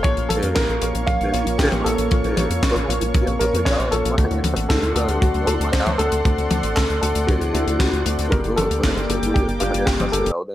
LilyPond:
<<
  \new Staff \with { instrumentName = "Analog synth pad" } { \time 4/4 \key d \minor \tempo 4 = 116 << { <bes f'' des'''>1~ | <bes f'' des'''>1 | <a' fis'' c'''>1~ | <a' fis'' c'''>1 |
<bes g'' d'''>1 | } \\ { des''1~ | des''1 | d''1~ | d''1~ |
d''1 | } >> }
  \new Staff \with { instrumentName = "Grand piano" } { \time 4/4 \key d \minor des''8 a'8 bes'4 f''8 f'8 g'8 a'8~ | a'2~ a'8 bes'8 des''8 a'8~ | a'4 a'8 a'8 fis'8 a'8 c''8 a'8~ | a'4 a'8 a'8 fis'8 e'8 fis'4 |
bes'8 a'4. g'8 f'8 g'8 a'8 | }
  \new Staff \with { instrumentName = "Grand piano" } { \time 4/4 \key d \minor <f bes des' f'>4. <f bes des' f'>4 <f bes des' f'>4 <f bes des' f'>8 | <f bes des' f'>4. <f bes des' f'>4 <f bes des' f'>4 <f bes des' f'>8 | <a c' d' fis'>4. <a c' d' fis'>4 <a c' d' fis'>4 <a c' d' fis'>8 | <a c' d' fis'>4. <a c' d' fis'>4 <a c' d' fis'>4 <a c' d' fis'>8 |
<g bes d' g'>4. <g bes d' g'>4 <g bes d' g'>4 <g bes d' g'>8 | }
  \new Staff \with { instrumentName = "Analog synth bass" } { \clef bass \time 4/4 \key d \minor bes,,16 bes,,16 bes,,16 f,16 bes,,16 bes,,16 bes,,16 bes,,16 bes,,16 bes,,16 bes,,16 bes,,16 bes,,16 bes,,16 bes,,16 bes,,16 | bes,,16 bes,,16 bes,,16 f,16 bes,,16 bes,,16 bes,,16 bes,,16 bes,,16 bes,,16 bes,,16 f,16 bes,,16 bes,,16 bes,,16 bes,,16 | d,16 d,16 d,16 a,,16 d,16 d,16 d,16 d,16 d,16 d,16 d,16 d,16 d,16 d,16 d,16 d,16 | d,16 d,16 d,16 a,,16 d,16 d,16 d,16 d,16 d,16 d,16 d,16 d,16 d,16 d,16 d,16 d,16 |
g,,16 g,,16 g,,16 d,16 g,,16 g,,16 g,,16 g,,16 g,,16 g,,16 g,,16 g,,16 g,,16 g,,16 g,,16 g,,16 | }
  \new DrumStaff \with { instrumentName = "Drums" } \drummode { \time 4/4 <hh bd>16 hh16 <hh tommh>16 hh16 <hc hh bd sn>16 hh16 hh16 hh16 <hh bd>16 hh16 hh16 hh16 <hc hh bd sn>16 <hh tommh>16 hh16 hh16 | <hh bd>16 hh16 <hh tommh>16 hh16 <hc hh bd sn>16 hh16 hh16 hh16 <hh bd>16 hh16 hh16 hh16 <hc hh bd sn>16 hh16 hh16 hh16 | <hh bd>16 hh16 <hh tommh>16 hh16 <hc hh bd sn>16 hh16 hh16 hh16 <hh bd>16 hh16 hh16 hh16 <hc hh bd sn>16 <hh tommh>16 hh16 hh16 | <hh bd>16 hh16 <hh tommh>16 hh16 <hc hh bd sn>16 hh16 hh16 hh16 <hh bd>16 hh16 hh16 hh16 <hc hh bd sn>16 hh16 hh16 hh16 |
<hh bd>16 hh16 <hh tommh>16 hh16 <hc hh bd sn>16 hh16 hh16 hh16 <hh bd>16 hh16 hh16 hh16 <hc hh bd sn>16 <hh tommh>16 hh16 hh16 | }
>>